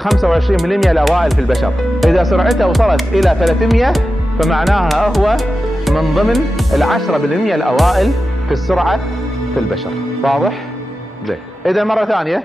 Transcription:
0.10 0.34 B1 loud
0.10 3.91 A3 medium
0.10 0.33 B3 medium
0.10 3.91 B3 medium
0.10 3.91 D4 medium
0.10 1.03 B4 medium
0.10 kick loud
0.10 closed hi-hat medium
0.34 0.58 B1 loud
0.34 1.79 B3 medium
0.59 closed hi-hat medium
0.83 1.29 B1 loud
0.83 kick loud
0.83 closed hi-hat medium
1.07 finger snap loud
1.07 closed hi-hat medium
1.31 2.00 B1 loud
1.31 kick medium
1.31 closed hi-hat medium
1.55 2.99 B4 medium
1.55 1.78 C#5 medium
1.55 closed hi-hat medium
1.79 2.02 B4 medium
2.03 2.52 B1 loud
2.03 2.26 B3 loud
2.03 2.95 D5 medium
2.03 kick loud
2.03 closed hi-hat medium
2.27 3.71 B3 medium
2.51 2.65 A1 loud
2.51 closed hi-hat medium
2.63 2.74 B1 loud
2.75 3.21 B1 loud
2.75 kick loud
2.75 closed hi-hat medium
2.99 finger snap loud
2.99 closed hi-hat medium
3.23 3.69 B1 loud
3.23 kick medium
3.23 closed hi-hat medium
3.47 3.95 B4 medium
3.47 closed hi-hat medium
3.71 3.94 B1 loud
3.71 kick loud
3.95 4.18 F#1 loud
3.95 7.75 F#3 medium
3.95 4.18 A3 medium
3.95 7.75 C#4 medium
3.95 7.75 E4 medium
3.95 7.75 A4 medium
3.95 4.87 A4 medium
3.95 kick loud
3.95 closed hi-hat medium
4.19 4.65 F#1 loud
4.19 5.63 A3 medium
4.43 closed hi-hat medium
4.67 5.13 F#1 loud
4.67 kick loud
4.67 closed hi-hat medium
4.91 finger snap loud
4.91 closed hi-hat medium
5.15 5.84 F#1 loud
5.15 kick medium
5.15 closed hi-hat medium
5.39 6.83 A4 medium
5.39 5.62 B4 medium
5.39 closed hi-hat medium
5.63 5.86 A4 medium
5.87 6.56 F#1 loud
5.87 6.10 A3 medium
5.87 6.79 C#5 medium
5.87 kick loud
5.87 closed hi-hat medium
6.11 7.55 A3 medium
6.35 closed hi-hat medium
6.59 6.82 C#2 loud
6.59 kick loud
6.59 open hi-hat medium
6.83 7.06 B4 medium
7.07 7.30 A4 medium
7.31 7.79 A4 medium
7.73 11.45 B3 medium
7.79 9.67 B1 loud
7.79 11.51 B2 medium
7.79 11.51 B3 medium
7.79 11.51 D4 medium
7.79 11.51 A4 medium
7.79 9.19 B4 medium
7.79 kick loud
7.79 open hi-hat medium
7.85 11.57 A4 medium

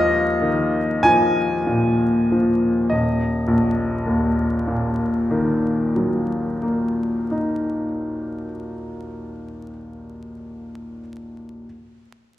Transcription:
0.00 2.87 D#2 medium
0.00 0.80 F3 medium
0.00 1.04 D#5 loud
0.00 2.96 F5 loud
0.42 1.05 D#3 medium
1.03 2.04 F3 medium
1.03 2.91 G#5 loud
1.67 2.69 A#2 medium
2.32 2.92 F3 medium
2.90 7.29 D#1 medium
2.90 7.27 D#5 medium
3.48 7.85 A#1 medium
4.06 8.43 D#2 medium
4.68 9.05 A#2 medium
5.31 9.68 D#3 medium
5.96 10.33 F#3 medium
6.63 10.99 A#3 medium
7.31 10.99 D#4 medium

